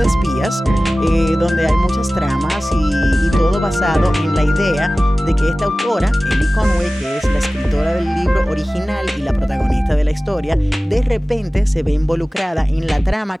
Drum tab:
HH |x-----x-----x-----x--x--x-----x-----x-----x-----|x-----x-----x-----x--x--x-----x-----x-----o-----|x-----x-----x-----x--x--x-----x-----x-----x-----|x-----x-----x-----x-----x-----x-x-x-x-----o-----|
CP |------------------------x-----------------------|------------------------x-----------------------|------------------------x-----------------------|------------------------x--------------x--------|
BD |o-----------------o-----------o-----------------|o-----------------------------o--------o--o-----|o-----------------o-----------o-----------------|o--------o--------------------o--------o--o-----|

HH |------------------------------------------------|------------------------------------------------|------------------------------------------------|------------------------------------------------|
CP |------------------------x-----------------------|------------------------x-----------------------|------------------------x-----------------------|------------------------x--------------x--------|
BD |o-----------------o-----------o-----------------|o-----------------------------o--------o--o-----|o-----------------o-----------o-----------------|o--------o--------------------o--------o--o-----|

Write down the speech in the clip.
de espías, eh, donde hay muchas tramas y, y todo basado en la idea de que esta autora, Ellie Conway, que es la escritora del libro original y la protagonista de la historia, de repente se ve involucrada en la trama